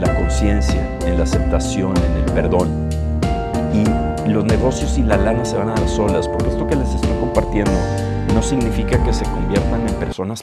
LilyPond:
<<
  \new Staff \with { instrumentName = "Upright piano" } { \time 4/4 \key g \minor \tempo 4 = 95 <c' g' e''>8. r16 <c' g' e''>8 <c' g' c''>8 <c' g' e''>8. r16 <c' g' d''>8 <bes g' ees''>8~ | <bes g' ees''>8 r8 <bes g' f''>8 <bes g' ees''>8 <bes g' f''>8. r16 <bes g' d''>8. r16 | <a f' d''>8. r16 <a f' d''>8 <a f' d''>8 <a f' d''>8. r16 <a f' d''>8. r16 | <bes g' d''>8. r16 <bes g' bes'>8. r16 <bes g' a'>8. r16 <bes g' d''>8. r16 | }
  \new Staff \with { instrumentName = "Upright piano" } { \clef bass \time 4/4 \key g \minor g,4. r2 bes,8~ | bes,4 r2. | a,4. r2 r8 | <g, d>4. r2 r8 | }
  \new Staff \with { instrumentName = "Analog synth pad" } { \clef bass \time 4/4 \key g \minor r1 | r1 | r1 | <d g bes g'>1 | }
  \new Staff \with { instrumentName = "Analog synth bass" } { \clef bass \time 4/4 \key g \minor c,4~ c,16 r16 c,8 c,8 bes,,8 c,8 ees,8~ | ees,4~ ees,16 r16 ees,8 ees,8 ees,8 ees,8 c,8 | d,4~ d,16 r16 d,8 d,8 c,8 d,8 f,,8 | g,,4~ g,,16 r16 g,,8 g,,8 f,,8 g,,8 bes,,8 | }
  \new DrumStaff \with { instrumentName = "Drums" } \drummode { \time 4/4 <hh bd>8 hh8 <hh bd sn>8 hh16 sn16 <hh bd>8 hh8 <hh bd sn>8 <hh bd>8 | hh8 hh8 <hh bd sn>8 <hh tomfh>16 sn16 <hh bd>8 hh8 <hh bd sn>8 hh8 | <hh bd>8 hh8 <hh bd sn>8 <hh tomfh>8 <hh bd>8 hh8 <hh bd sn>8 hh8 | <cymc hh bd>8 hh8 <hh bd sn>8 <hh tomfh>8 <hh bd>8 hh8 <hh bd sn>8 <hh tomfh>8 | }
>>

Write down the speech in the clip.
la conciencia, en la aceptación, en el perdón. Y los negocios y la lana se van a dar solas, porque esto que les estoy compartiendo no significa que se conviertan en personas